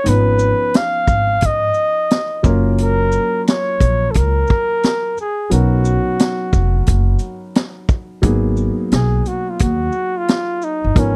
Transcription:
Already playing: C#5
0.04 G#1 D#3 B3 C#4 D#4 B4, closed hi-hat
0.09 F3 B4
0.39 shaker
0.74 F5, snare, closed hi-hat
1.07 G#1, kick, shaker
1.41 G#2, kick, closed hi-hat
1.46 D#5
1.74 shaker
2.11 snare, closed hi-hat
2.43 F#1 F#3 A#3 C#4 F4 A#4, kick, shaker
2.78 A#4, closed hi-hat
3.12 shaker
3.47 C#5, snare, closed hi-hat
3.80 A#1, kick, closed hi-hat, shaker
4.11 A4, closed hi-hat
4.15 C#2 A#4, kick
4.47 kick, shaker
4.83 snare, closed hi-hat
5.18 G#4, shaker
5.50 B1 F#3 B3 C#4 D#4 F#4 A#4, closed hi-hat
5.85 shaker
6.19 snare, closed hi-hat
6.53 F1, kick, shaker
6.86 F#1, kick, closed hi-hat
7.19 closed hi-hat, shaker
7.55 snare, closed hi-hat
7.89 kick, shaker
8.22 G#1 F#3 A#3 B3 D#4 G#4, kick, closed hi-hat
8.57 shaker
8.92 B1 G#4, snare, closed hi-hat
9.26 F#4, closed hi-hat, shaker
9.50 F4
9.59 D#2 F#4, kick, closed hi-hat
9.92 shaker
10.18 F4
10.28 snare, closed hi-hat
10.62 D#4, shaker
10.84 G1
10.95 G#1 F3 B3 C#4 D#4 A#4, kick, closed hi-hat
10.99 C#4

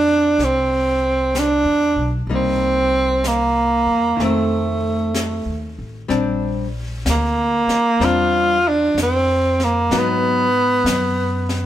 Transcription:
Already playing: F2 A3 D4 E4 G4
0.39 C2, brush sweep, snare
0.44 C4
1.35 D4, brush sweep, snare, hi-hat pedal
1.64 E2
1.96 B1
2.27 C2 G3 A#3 D#4, brush sweep
2.35 C4
3.24 A#3, brush sweep, snare, hi-hat pedal
3.86 E2
4.17 F2 D#3 A3, brush sweep, snare
4.22 A3 C4
5.14 brush sweep, snare, hi-hat pedal
5.46 D#2
5.79 A1
6.08 A#1 G3 C4 D4, brush sweep, snare
7.05 D2, snare, hi-hat pedal
7.10 A#3
7.67 muted upright bass stroke, snare
8.00 E2 G3 C4 D4, brush sweep, snare
8.05 F4
8.68 D4
8.95 F2, snare, hi-hat pedal
9.03 C4
9.60 snare
9.64 A#3
9.90 G#2 F#3 B3 D#4, brush sweep, snare
9.98 B3
10.84 F#2, snare, hi-hat pedal
11.49 snare

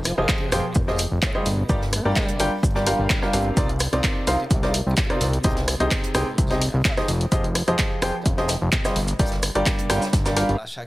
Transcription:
Already playing: F1
0.05 cross-stick, open hi-hat, shaker
0.18 F1 F3 F4 G4 G#4 C5 D#5
0.28 kick, snare, clap, shaker
0.52 F1 F3 F4 G4 G#4 C5 G5, cross-stick, open hi-hat, shaker
0.75 F1, kick, shaker
0.88 F3 F4 G4 G#4 C5 D#5, snare
0.98 open hi-hat, shaker
1.12 F1
1.22 kick, snare, clap, shaker
1.35 G3 F4 G4 G#4 C5 D#5, cross-stick
1.46 G1, open hi-hat, shaker
1.69 G1 G3 D4 F4 G4 A#4 D5, kick, shaker
1.82 snare
1.93 cross-stick, open hi-hat, shaker
2.05 G1 G3 D4 F4 G4 A#4 D5
2.15 kick, snare, clap, shaker
2.28 closed hi-hat
2.40 G1 G3 D4 F4 G4 A#4 G5, open hi-hat, shaker
2.63 G1, kick, shaker
2.75 G3 D4 F4 G4 A#4 D5, snare
2.87 G3 D4 F4 G4 A#4 F5, open hi-hat, shaker
2.99 G1
3.09 kick, snare, clap, shaker
3.22 G3 D4 F4 G4 A#4 F5, cross-stick, snare
3.33 G1 C3 D4 F4 G4 A#4 F5, open hi-hat, shaker
3.57 C2 C3 D#4 F4 A#4 C5 D5, kick, closed hi-hat, shaker
3.69 closed hi-hat
3.80 cross-stick, open hi-hat, shaker
3.93 C2 C3 D#4 F4 A#4 C5 D5, closed hi-hat
4.03 kick, snare, clap, closed hi-hat, shaker
4.27 C2 C3 D#4 F4 A#4 C5 F5, open hi-hat, shaker
4.51 C2, kick, closed hi-hat, shaker
4.63 C3 D#4 F4 A#4 C5 D5, snare, closed hi-hat
4.74 open hi-hat, shaker
4.87 C2
4.97 kick, snare, clap, closed hi-hat, shaker
5.10 C3 D#4 F4 A#4 C5 D5, cross-stick, closed hi-hat
5.21 C2, open hi-hat, shaker
5.33 closed hi-hat
5.44 C2 C3 D#4 G4 G#4 C5 D#5, kick, closed hi-hat, shaker
5.57 snare, closed hi-hat
5.68 cross-stick, open hi-hat, shaker
5.80 C2 C3 D#4 G4 G#4 C5 D#5, closed hi-hat
5.91 kick, snare, clap, closed hi-hat, shaker
6.04 closed hi-hat
6.14 C2 C3 D#4 G4 G#4 C5 G5, cross-stick, open hi-hat, shaker
6.38 C2, kick, closed hi-hat, shaker
6.51 C3 D#4 G4 G#4 C5 D#5, snare, closed hi-hat
6.62 open hi-hat, shaker
6.74 C2
6.85 kick, snare, clap, closed hi-hat, shaker
6.97 F3 D#4 G4 G#4 C5 D#5, cross-stick, snare, closed hi-hat
7.08 F1, open hi-hat, shaker
7.21 closed hi-hat
7.32 F1 F3 F4 G4 G#4 C5 D#5, kick, closed hi-hat, shaker
7.44 closed hi-hat
7.55 cross-stick, open hi-hat, shaker
7.68 F1 F3 F4 G4 G#4 C5 D#5, closed hi-hat
7.78 kick, snare, clap, closed hi-hat, shaker
8.02 F1 F3 F4 G4 G#4 C5 G5, cross-stick, open hi-hat, shaker
8.26 F1, kick, closed hi-hat, shaker
8.37 F3 F4 G4 G#4 C5 D#5, snare, closed hi-hat
8.48 snare, open hi-hat, shaker
8.62 F1
8.72 kick, clap, closed hi-hat, shaker
8.85 G3 F4 G4 G#4 C5 D#5, cross-stick, snare, closed hi-hat, shaker
8.96 G1, open hi-hat
9.07 closed hi-hat, shaker
9.19 G1 G3 D4 F4 G4 A#4 D5, kick, closed hi-hat, shaker
9.32 snare, closed hi-hat
9.43 cross-stick, open hi-hat, shaker
9.55 G1 G3 D4 F4 G4 A#4 D5, closed hi-hat
9.66 kick, snare, clap, closed hi-hat, shaker
9.79 closed hi-hat
9.90 G1 G3 D4 F4 G4 A#4 G5, cross-stick, snare, open hi-hat, shaker
10.02 snare, closed hi-hat, shaker
10.13 G1, kick, snare, closed hi-hat, shaker
10.26 G3 D4 F4 G4 A#4 D5, snare, closed hi-hat, shaker
10.36 G3 D4 F4 G4 A#4 F5, snare, open hi-hat, shaker
10.49 G1, closed hi-hat

